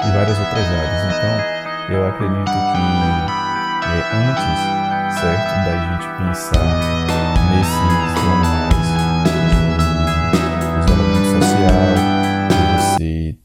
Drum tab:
HH |--------|--------|--------|xxxxxxxx|
SD |--------|--------|--------|--r---r-|
BD |--------|--------|--------|o--o----|

HH |xxxxxxxx|xxxxxxxx|
SD |--o---o-|--o---o-|
BD |o--o----|o--o----|